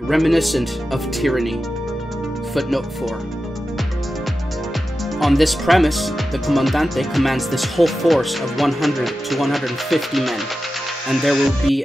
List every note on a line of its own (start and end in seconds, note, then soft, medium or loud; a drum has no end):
0.00 3.77 A#1 medium
0.00 3.75 D3 medium
0.00 3.75 F3 medium
0.00 0.64 G#3 medium
0.00 3.75 G#3 medium
0.00 3.75 A#3 medium
0.00 0.64 D4 medium
0.00 3.75 F4 medium
0.00 0.64 A#4 loud
0.00 3.80 D5 medium
0.00 3.78 D6 medium
0.08 0.17 F3 medium
0.08 shaker soft
0.19 0.29 G#3 medium
0.19 0.64 G#4 loud
0.19 shaker medium
0.31 0.38 D4 medium
0.31 shaker soft
0.43 0.50 F3 medium
0.43 shaker soft
0.56 0.65 D4 loud
0.56 shaker soft
0.67 1.12 G#3 medium
0.67 1.12 D4 medium
0.67 0.74 A#4 medium
0.67 1.12 A#4 medium
0.67 shaker medium
0.79 0.86 A#3 medium
0.79 shaker soft
0.91 0.95 G#3 medium
0.91 1.14 G4 loud
0.91 shaker soft
1.03 1.10 C4 loud
1.03 shaker soft
1.15 1.25 G#3 medium
1.15 1.84 G#3 medium
1.15 1.84 D4 medium
1.15 1.60 F4 loud
1.15 1.84 A#4 medium
1.15 shaker medium
1.27 1.34 D4 loud
1.27 shaker soft
1.39 1.49 A#3 medium
1.39 shaker soft
1.52 1.61 D4 medium
1.52 shaker soft
1.63 1.70 A#4 medium
1.63 3.27 A#4 loud
1.63 shaker medium
1.76 1.79 A#3 medium
1.76 shaker soft
1.87 2.56 G#3 medium
1.87 1.91 G#3 medium
1.87 2.56 D4 medium
1.87 2.56 A#4 loud
1.87 shaker soft
2.00 2.03 A#4 medium
2.00 shaker soft
2.11 2.21 G#3 medium
2.11 shaker medium
2.23 2.30 D4 medium
2.23 shaker soft
2.35 2.42 A#3 medium
2.35 shaker soft
2.48 2.57 A#3 medium
2.48 shaker soft
2.59 3.76 G#3 medium
2.59 3.76 D4 medium
2.59 3.76 A#4 medium
2.59 2.66 A#4 medium
2.59 shaker medium
2.72 2.78 A#3 medium
2.72 shaker soft
2.83 2.87 G#3 medium
2.83 shaker soft
2.96 2.99 A#4 medium
2.96 shaker soft
3.07 3.17 A#4 loud
3.07 shaker medium
3.19 3.26 G#3 medium
3.19 shaker soft
3.31 3.41 A#3 medium
3.31 shaker soft
3.44 3.47 G#3 medium
3.44 shaker soft
3.55 3.59 G#3 medium
3.55 shaker medium
3.68 3.74 A#3 medium
3.68 shaker soft
3.79 10.95 D#3 medium
3.79 10.95 F3 medium
3.79 10.95 G#3 medium
3.79 4.48 G#3 medium
3.79 3.86 A#3 loud
3.79 10.95 C4 medium
3.79 10.95 F4 medium
3.79 4.48 F4 medium
3.79 4.48 C5 loud
3.79 10.99 D#5 medium
3.79 10.99 D6 medium
3.79 kick loud
3.79 clap soft
3.79 closed hi-hat medium
3.79 riser medium
3.79 shaker soft
3.91 4.01 F3 medium
3.91 cross-stick medium
3.91 closed hi-hat soft
3.91 shaker soft
4.03 4.20 G#1 medium
4.03 4.13 G#3 medium
4.03 4.76 D#5 loud
4.03 open hi-hat loud
4.03 shaker medium
4.15 4.22 D4 loud
4.15 closed hi-hat soft
4.15 shaker soft
4.27 4.34 F3 medium
4.27 kick loud
4.27 clap soft
4.27 closed hi-hat medium
4.27 shaker soft
4.40 4.49 D4 loud
4.40 closed hi-hat soft
4.40 shaker soft
4.51 4.68 G#1 medium
4.51 4.96 G#3 medium
4.51 4.96 F4 medium
4.51 4.58 A#4 medium
4.51 4.96 C5 medium
4.51 open hi-hat loud
4.51 shaker medium
4.64 4.70 A#3 loud
4.64 closed hi-hat soft
4.64 shaker soft
4.75 4.79 G#3 medium
4.75 5.22 C5 loud
4.75 kick loud
4.75 clap soft
4.75 closed hi-hat medium
4.75 shaker soft
4.87 4.96 G#1 medium
4.87 4.94 C4 loud
4.87 closed hi-hat soft
4.87 shaker soft
4.99 5.16 G#1 medium
4.99 5.68 G#3 medium
4.99 5.09 G#3 medium
4.99 5.68 F4 medium
4.99 5.68 C5 medium
4.99 open hi-hat loud
4.99 shaker medium
5.11 5.18 D4 loud
5.11 closed hi-hat soft
5.11 shaker soft
5.23 5.33 A#3 medium
5.23 5.68 C5 medium
5.23 kick loud
5.23 clap medium
5.23 closed hi-hat medium
5.23 shaker soft
5.35 5.45 D4 loud
5.35 closed hi-hat soft
5.35 shaker soft
5.47 5.64 G#1 loud
5.47 5.54 A#4 medium
5.47 open hi-hat loud
5.47 shaker medium
5.59 5.63 A#3 medium
5.59 cross-stick medium
5.59 closed hi-hat soft
5.59 shaker soft
5.71 6.40 G#3 loud
5.71 5.75 G#3 medium
5.71 6.40 F4 medium
5.71 6.40 C5 loud
5.71 kick loud
5.71 clap medium
5.71 closed hi-hat medium
5.71 shaker soft
5.83 5.87 A#4 medium
5.83 cross-stick medium
5.83 closed hi-hat soft
5.83 shaker soft
5.95 6.12 G#1 medium
5.95 6.05 G#3 medium
5.95 6.69 D#5 loud
5.95 open hi-hat loud
5.95 shaker medium
6.07 6.14 D4 loud
6.07 closed hi-hat soft
6.07 shaker soft
6.19 6.26 A#3 medium
6.19 kick loud
6.19 clap medium
6.19 closed hi-hat medium
6.19 shaker soft
6.32 6.41 A#3 medium
6.32 closed hi-hat soft
6.32 shaker soft
6.43 6.60 G#1 medium
6.43 7.60 G#3 medium
6.43 7.60 F4 medium
6.43 6.50 A#4 medium
6.43 7.60 C5 loud
6.43 open hi-hat loud
6.43 shaker medium
6.56 6.62 A#3 medium
6.56 closed hi-hat soft
6.56 shaker soft
6.67 6.71 G#3 medium
6.67 7.15 C5 loud
6.67 kick loud
6.67 clap medium
6.67 closed hi-hat medium
6.67 shaker soft
6.79 6.88 G#1 loud
6.79 6.83 A#4 medium
6.79 closed hi-hat soft
6.79 shaker soft
6.91 7.08 G#1 medium
6.91 6.98 G#3 medium
6.91 open hi-hat loud
6.91 shaker medium
7.03 7.13 A#3 loud
7.03 closed hi-hat soft
7.03 shaker soft
7.15 7.22 D4 medium
7.15 7.60 C5 medium
7.15 kick loud
7.15 clap medium
7.15 closed hi-hat medium
7.15 shaker soft
7.27 7.37 A#3 loud
7.27 cross-stick medium
7.27 closed hi-hat soft
7.27 shaker soft
7.39 7.56 G#1 loud
7.39 7.46 A#4 medium
7.39 open hi-hat loud
7.39 shaker medium
7.51 7.58 A#3 medium
7.51 closed hi-hat soft
7.51 shaker soft
7.63 8.32 G#3 medium
7.63 7.70 A#3 medium
7.63 8.32 F4 medium
7.63 8.32 C5 loud
7.63 kick loud
7.63 clap medium
7.63 closed hi-hat medium
7.63 shaker soft
7.75 7.85 F3 medium
7.75 closed hi-hat soft
7.75 shaker soft
7.87 8.04 G#1 medium
7.87 7.97 G#3 medium
7.87 8.61 A#4 loud
7.87 clap medium
7.87 open hi-hat loud
7.87 shaker medium
7.99 8.06 D4 medium
7.99 closed hi-hat soft
7.99 shaker soft
8.11 8.18 F3 medium
8.11 kick loud
8.11 clap medium
8.11 closed hi-hat medium
8.11 shaker soft
8.23 8.33 D4 medium
8.23 closed hi-hat soft
8.23 shaker soft
8.35 8.52 G#1 medium
8.35 8.57 G#3 medium
8.35 8.57 F4 medium
8.35 8.42 A#4 medium
8.35 8.57 C5 medium
8.35 clap medium
8.35 open hi-hat loud
8.35 shaker medium
8.48 8.54 A#3 medium
8.48 closed hi-hat soft
8.48 shaker soft
8.59 9.28 G#3 loud
8.59 8.66 A#3 medium
8.59 9.28 F4 medium
8.59 9.07 G#4 loud
8.59 9.28 C5 loud
8.59 kick loud
8.59 clap medium
8.59 closed hi-hat medium
8.59 shaker soft
8.71 8.80 G#1 medium
8.71 8.81 F3 medium
8.71 closed hi-hat soft
8.71 shaker soft
8.83 9.00 G#1 medium
8.83 8.93 G#3 medium
8.83 clap medium
8.83 open hi-hat loud
8.83 shaker medium
8.95 9.02 D4 loud
8.95 closed hi-hat soft
8.95 shaker soft
9.07 9.14 F3 medium
9.07 9.52 G#4 medium
9.07 kick loud
9.07 clap medium
9.07 closed hi-hat medium
9.07 shaker soft
9.19 9.29 D4 loud
9.19 closed hi-hat soft
9.19 shaker soft
9.31 9.48 G#1 loud
9.31 9.53 G#3 medium
9.31 9.53 F4 medium
9.31 9.38 A#4 medium
9.31 9.53 C5 medium
9.31 clap medium
9.31 open hi-hat loud
9.31 shaker medium
9.43 9.49 A#3 medium
9.43 closed hi-hat soft
9.43 shaker soft
9.55 10.01 G#3 loud
9.55 9.62 A#3 loud
9.55 10.01 F4 medium
9.55 10.01 C5 loud
9.55 kick loud
9.55 clap medium
9.55 closed hi-hat medium
9.55 shaker soft
9.67 9.77 F3 medium
9.67 clap medium
9.67 closed hi-hat soft
9.67 shaker soft
9.79 9.96 G#1 medium
9.79 9.89 G#3 medium
9.79 10.53 D#5 loud
9.79 clap medium
9.79 open hi-hat loud
9.79 shaker medium
9.91 9.98 D4 loud
9.91 clap medium
9.91 closed hi-hat soft
9.91 shaker soft
10.03 10.49 G#3 loud
10.03 10.10 A#3 loud
10.03 10.49 F4 medium
10.03 10.49 C5 loud
10.03 kick loud
10.03 clap loud
10.03 closed hi-hat medium
10.03 shaker soft
10.15 10.25 F3 medium
10.15 clap medium
10.15 closed hi-hat soft
10.15 shaker soft
10.27 10.44 G#1 medium
10.27 10.37 G#3 medium
10.27 clap loud
10.27 open hi-hat loud
10.27 shaker medium
10.39 10.46 D4 loud
10.39 clap medium
10.39 closed hi-hat soft
10.39 shaker soft
10.51 10.73 G#3 loud
10.51 10.58 A#3 loud
10.51 10.73 F4 medium
10.51 10.73 C5 loud
10.51 10.99 C5 loud
10.51 kick loud
10.51 clap loud
10.51 closed hi-hat medium
10.51 reverse cymbal medium
10.51 shaker soft
10.63 10.72 G#1 medium
10.63 10.73 F3 medium
10.63 clap medium
10.63 closed hi-hat soft
10.63 shaker soft
10.75 10.92 G#1 medium
10.75 10.97 G#3 loud
10.75 10.82 A#3 loud
10.75 10.97 F4 loud
10.75 10.97 C5 loud
10.75 clap loud
10.75 open hi-hat loud
10.75 shaker medium
10.88 10.97 F3 medium
10.88 clap medium
10.88 closed hi-hat soft
10.88 shaker soft
10.99 11.21 G#3 loud
10.99 11.21 F4 loud
10.99 11.21 C5 loud
11.23 11.45 G#3 loud
11.23 11.45 F4 loud
11.23 11.45 C5 loud
11.36 mid tom medium
11.47 11.69 D#3 medium
11.47 11.69 F3 medium
11.47 11.69 G#3 loud
11.47 11.69 G#3 medium
11.47 11.54 A#3 loud
11.47 11.69 C4 medium
11.47 11.69 F4 medium
11.47 11.69 C5 loud
11.47 11.69 D5 loud
11.47 kick loud
11.47 closed hi-hat medium
11.47 crash loud
11.47 impact medium
11.47 shaker soft
11.60 11.69 F4 loud
11.60 cross-stick medium
11.60 shaker soft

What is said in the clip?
reminiscent of tyranny. Footnote 4. On this premise, the comandante commands this whole force of 100 to 150 men, and there will be